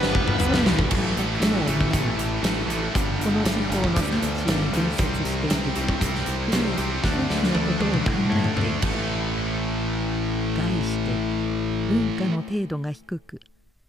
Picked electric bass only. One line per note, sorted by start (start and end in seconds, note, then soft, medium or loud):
0.00 0.13 G1 medium
0.15 0.38 F1 medium
0.39 0.63 G1 loud
0.66 0.89 B1 medium
0.92 1.11 A1 medium
1.17 1.37 A1 medium
1.40 1.61 A1 medium
1.67 1.87 A1 medium
1.94 2.13 A1 medium
2.17 2.38 A1 medium
2.43 2.63 A1 medium
2.66 2.87 A1 medium
2.95 3.15 G1 medium
3.19 3.40 G1 medium
3.43 3.64 G1 medium
3.70 3.91 G1 loud
3.96 4.17 D2 medium
4.22 4.42 D2 medium
4.47 4.68 G1 medium
4.72 4.93 D2 medium
4.98 5.19 C2 medium
5.24 5.45 C2 medium
5.52 5.71 C2 medium
5.76 5.96 C2 medium
6.02 6.22 C2 medium
6.27 6.47 C2 medium
6.52 6.72 C2 medium
6.78 6.98 C2 medium
7.04 7.24 D2 medium
7.30 7.50 D2 medium
7.55 7.75 D2 medium
7.79 8.00 D2 medium
8.06 8.26 A2 medium
8.29 8.50 A2 medium
8.56 8.77 D2 medium
8.82 12.09 A1 medium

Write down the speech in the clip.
空に浮かんだ雲を見ながらこの地方の山中に伝説している古い皇妃のことを考えていた。概して文化の程度が低く